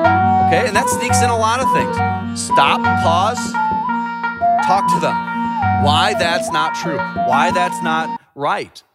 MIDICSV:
0, 0, Header, 1, 5, 480
1, 0, Start_track
1, 0, Tempo, 349243
1, 67, Time_signature, 4, 2, 24, 8
1, 5827, Tempo, 343053
1, 11321, End_track
2, 0, Start_track
2, 0, Title_t, "Bansuri"
2, 0, Program_c, 0, 73
2, 75, Note_on_c, 0, 78, 86
2, 797, Note_off_c, 0, 78, 0
2, 1020, Note_on_c, 0, 83, 96
2, 1082, Note_on_c, 0, 82, 89
2, 1103, Note_off_c, 0, 83, 0
2, 1148, Note_on_c, 0, 83, 93
2, 1168, Note_off_c, 0, 82, 0
2, 1263, Note_on_c, 0, 82, 96
2, 1283, Note_off_c, 0, 83, 0
2, 1495, Note_off_c, 0, 82, 0
2, 1503, Note_on_c, 0, 78, 80
2, 1734, Note_off_c, 0, 78, 0
2, 2235, Note_on_c, 0, 83, 98
2, 2478, Note_on_c, 0, 82, 90
2, 2499, Note_off_c, 0, 83, 0
2, 2720, Note_off_c, 0, 82, 0
2, 2726, Note_on_c, 0, 78, 64
2, 2947, Note_off_c, 0, 78, 0
2, 3436, Note_on_c, 0, 83, 104
2, 3682, Note_on_c, 0, 82, 89
2, 3703, Note_off_c, 0, 83, 0
2, 3916, Note_off_c, 0, 82, 0
2, 3924, Note_on_c, 0, 78, 73
2, 4589, Note_off_c, 0, 78, 0
2, 4879, Note_on_c, 0, 81, 85
2, 5267, Note_on_c, 0, 83, 75
2, 5288, Note_off_c, 0, 81, 0
2, 5345, Note_on_c, 0, 82, 99
2, 5366, Note_off_c, 0, 83, 0
2, 5825, Note_off_c, 0, 82, 0
2, 6062, Note_on_c, 0, 77, 89
2, 6317, Note_on_c, 0, 81, 91
2, 6338, Note_off_c, 0, 77, 0
2, 6552, Note_on_c, 0, 83, 86
2, 6573, Note_off_c, 0, 81, 0
2, 6812, Note_on_c, 0, 82, 101
2, 6833, Note_off_c, 0, 83, 0
2, 7276, Note_off_c, 0, 82, 0
2, 7285, Note_on_c, 0, 82, 96
2, 7769, Note_on_c, 0, 78, 84
2, 7790, Note_off_c, 0, 82, 0
2, 8488, Note_on_c, 0, 76, 74
2, 8509, Note_off_c, 0, 78, 0
2, 8968, Note_on_c, 0, 83, 85
2, 8989, Note_off_c, 0, 76, 0
2, 9222, Note_on_c, 0, 82, 87
2, 9243, Note_off_c, 0, 83, 0
2, 9468, Note_on_c, 0, 73, 70
2, 9489, Note_off_c, 0, 82, 0
2, 9693, Note_off_c, 0, 73, 0
2, 9916, Note_on_c, 0, 77, 79
2, 10153, Note_on_c, 0, 81, 87
2, 10174, Note_off_c, 0, 77, 0
2, 10394, Note_on_c, 0, 83, 78
2, 10415, Note_off_c, 0, 81, 0
2, 10626, Note_on_c, 0, 82, 88
2, 10647, Note_off_c, 0, 83, 0
2, 11103, Note_off_c, 0, 82, 0
2, 11111, Note_on_c, 0, 82, 88
2, 11321, Note_off_c, 0, 82, 0
2, 11321, End_track
3, 0, Start_track
3, 0, Title_t, "Harmonium"
3, 0, Program_c, 1, 20
3, 0, Note_on_c, 1, 64, 65
3, 190, Note_on_c, 1, 66, 68
3, 206, Note_off_c, 1, 64, 0
3, 864, Note_off_c, 1, 66, 0
3, 1159, Note_on_c, 1, 71, 70
3, 1646, Note_on_c, 1, 66, 55
3, 1654, Note_off_c, 1, 71, 0
3, 1866, Note_off_c, 1, 66, 0
3, 2355, Note_on_c, 1, 71, 75
3, 2597, Note_on_c, 1, 70, 65
3, 2605, Note_off_c, 1, 71, 0
3, 2843, Note_on_c, 1, 66, 47
3, 2846, Note_off_c, 1, 70, 0
3, 3065, Note_off_c, 1, 66, 0
3, 3570, Note_on_c, 1, 71, 69
3, 3788, Note_off_c, 1, 71, 0
3, 3801, Note_on_c, 1, 70, 58
3, 4023, Note_off_c, 1, 70, 0
3, 11321, End_track
4, 0, Start_track
4, 0, Title_t, "Tanpura"
4, 0, Program_c, 2, 104
4, 0, Note_on_c, 2, 46, 69
4, 0, Note_on_c, 2, 53, 56
4, 0, Note_on_c, 2, 58, 62
4, 280, Note_off_c, 2, 58, 0
4, 280, Note_on_c, 2, 58, 54
4, 960, Note_off_c, 2, 58, 0
4, 960, Note_on_c, 2, 58, 62
4, 1646, Note_off_c, 2, 46, 0
4, 1651, Note_on_c, 2, 46, 63
4, 2344, Note_off_c, 2, 53, 0
4, 2350, Note_on_c, 2, 53, 58
4, 3036, Note_off_c, 2, 58, 0
4, 3036, Note_on_c, 2, 58, 56
4, 3738, Note_off_c, 2, 58, 0
4, 3738, Note_on_c, 2, 58, 61
4, 3934, Note_off_c, 2, 53, 0
4, 3934, Note_on_c, 2, 53, 61
4, 4612, Note_off_c, 2, 58, 0
4, 4612, Note_on_c, 2, 58, 57
4, 5320, Note_off_c, 2, 58, 0
4, 5320, Note_on_c, 2, 58, 56
4, 5991, Note_off_c, 2, 46, 0
4, 5997, Note_on_c, 2, 46, 57
4, 6684, Note_off_c, 2, 53, 0
4, 6684, Note_on_c, 2, 53, 66
4, 7369, Note_off_c, 2, 58, 0
4, 7369, Note_on_c, 2, 58, 60
4, 8068, Note_off_c, 2, 58, 0
4, 8068, Note_on_c, 2, 58, 59
4, 8744, Note_off_c, 2, 46, 0
4, 8750, Note_on_c, 2, 46, 54
4, 9433, Note_off_c, 2, 53, 0
4, 9438, Note_on_c, 2, 53, 58
4, 10123, Note_off_c, 2, 58, 0
4, 10123, Note_on_c, 2, 58, 59
4, 10824, Note_off_c, 2, 58, 0
4, 10824, Note_on_c, 2, 58, 59
4, 11321, Note_off_c, 2, 46, 0
4, 11321, Note_off_c, 2, 53, 0
4, 11321, Note_off_c, 2, 58, 0
4, 11321, End_track
5, 0, Start_track
5, 0, Title_t, "Tabla"
5, 60, Note_on_c, 9, 60, 110
5, 60, Note_on_c, 9, 64, 93
5, 198, Note_off_c, 9, 60, 0
5, 198, Note_off_c, 9, 64, 0
5, 314, Note_on_c, 9, 64, 73
5, 451, Note_off_c, 9, 64, 0
5, 548, Note_on_c, 9, 63, 70
5, 548, Note_on_c, 9, 64, 60
5, 685, Note_off_c, 9, 63, 0
5, 685, Note_off_c, 9, 64, 0
5, 796, Note_on_c, 9, 60, 60
5, 903, Note_on_c, 9, 37, 60
5, 933, Note_off_c, 9, 60, 0
5, 1028, Note_off_c, 9, 37, 0
5, 1028, Note_on_c, 9, 37, 74
5, 1166, Note_off_c, 9, 37, 0
5, 1265, Note_on_c, 9, 37, 75
5, 1403, Note_off_c, 9, 37, 0
5, 1501, Note_on_c, 9, 60, 92
5, 1501, Note_on_c, 9, 64, 78
5, 1639, Note_off_c, 9, 60, 0
5, 1639, Note_off_c, 9, 64, 0
5, 2227, Note_on_c, 9, 37, 67
5, 2364, Note_off_c, 9, 37, 0
5, 2456, Note_on_c, 9, 37, 75
5, 2594, Note_off_c, 9, 37, 0
5, 2702, Note_on_c, 9, 60, 86
5, 2702, Note_on_c, 9, 64, 85
5, 2840, Note_off_c, 9, 60, 0
5, 2840, Note_off_c, 9, 64, 0
5, 3430, Note_on_c, 9, 37, 77
5, 3567, Note_off_c, 9, 37, 0
5, 3671, Note_on_c, 9, 37, 72
5, 3809, Note_off_c, 9, 37, 0
5, 3906, Note_on_c, 9, 60, 109
5, 3906, Note_on_c, 9, 64, 87
5, 4043, Note_off_c, 9, 60, 0
5, 4043, Note_off_c, 9, 64, 0
5, 4157, Note_on_c, 9, 64, 66
5, 4294, Note_off_c, 9, 64, 0
5, 4395, Note_on_c, 9, 63, 62
5, 4395, Note_on_c, 9, 64, 64
5, 4533, Note_off_c, 9, 63, 0
5, 4533, Note_off_c, 9, 64, 0
5, 4634, Note_on_c, 9, 60, 53
5, 4750, Note_on_c, 9, 37, 50
5, 4771, Note_off_c, 9, 60, 0
5, 4870, Note_on_c, 9, 60, 72
5, 4887, Note_off_c, 9, 37, 0
5, 5008, Note_off_c, 9, 60, 0
5, 5105, Note_on_c, 9, 37, 54
5, 5243, Note_off_c, 9, 37, 0
5, 5346, Note_on_c, 9, 60, 63
5, 5484, Note_off_c, 9, 60, 0
5, 5579, Note_on_c, 9, 60, 55
5, 5717, Note_off_c, 9, 60, 0
5, 5820, Note_on_c, 9, 60, 79
5, 5960, Note_off_c, 9, 60, 0
5, 6067, Note_on_c, 9, 37, 59
5, 6207, Note_off_c, 9, 37, 0
5, 6312, Note_on_c, 9, 60, 68
5, 6452, Note_off_c, 9, 60, 0
5, 6548, Note_on_c, 9, 37, 58
5, 6688, Note_off_c, 9, 37, 0
5, 6783, Note_on_c, 9, 63, 72
5, 6923, Note_off_c, 9, 63, 0
5, 7033, Note_on_c, 9, 60, 60
5, 7173, Note_off_c, 9, 60, 0
5, 7270, Note_on_c, 9, 60, 75
5, 7410, Note_off_c, 9, 60, 0
5, 7517, Note_on_c, 9, 37, 52
5, 7657, Note_off_c, 9, 37, 0
5, 7763, Note_on_c, 9, 60, 99
5, 7763, Note_on_c, 9, 64, 100
5, 7903, Note_off_c, 9, 60, 0
5, 7903, Note_off_c, 9, 64, 0
5, 7999, Note_on_c, 9, 64, 71
5, 8139, Note_off_c, 9, 64, 0
5, 8240, Note_on_c, 9, 63, 71
5, 8240, Note_on_c, 9, 64, 60
5, 8380, Note_off_c, 9, 63, 0
5, 8380, Note_off_c, 9, 64, 0
5, 8484, Note_on_c, 9, 60, 56
5, 8597, Note_on_c, 9, 37, 56
5, 8624, Note_off_c, 9, 60, 0
5, 8719, Note_on_c, 9, 62, 70
5, 8737, Note_off_c, 9, 37, 0
5, 8835, Note_off_c, 9, 62, 0
5, 8835, Note_on_c, 9, 62, 63
5, 8963, Note_on_c, 9, 37, 49
5, 8975, Note_off_c, 9, 62, 0
5, 9076, Note_on_c, 9, 62, 61
5, 9103, Note_off_c, 9, 37, 0
5, 9201, Note_on_c, 9, 60, 78
5, 9215, Note_off_c, 9, 62, 0
5, 9341, Note_off_c, 9, 60, 0
5, 9435, Note_on_c, 9, 60, 58
5, 9575, Note_off_c, 9, 60, 0
5, 9673, Note_on_c, 9, 60, 72
5, 9813, Note_off_c, 9, 60, 0
5, 9913, Note_on_c, 9, 37, 60
5, 10053, Note_off_c, 9, 37, 0
5, 10145, Note_on_c, 9, 60, 71
5, 10284, Note_off_c, 9, 60, 0
5, 10390, Note_on_c, 9, 37, 59
5, 10530, Note_off_c, 9, 37, 0
5, 10619, Note_on_c, 9, 63, 70
5, 10759, Note_off_c, 9, 63, 0
5, 10861, Note_on_c, 9, 60, 53
5, 11001, Note_off_c, 9, 60, 0
5, 11104, Note_on_c, 9, 62, 64
5, 11218, Note_off_c, 9, 62, 0
5, 11218, Note_on_c, 9, 62, 61
5, 11321, Note_off_c, 9, 62, 0
5, 11321, End_track
0, 0, End_of_file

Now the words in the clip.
okay? And that sneaks in a lot of things. Stop, pause, talk to them. Why that's not true, why that's not right.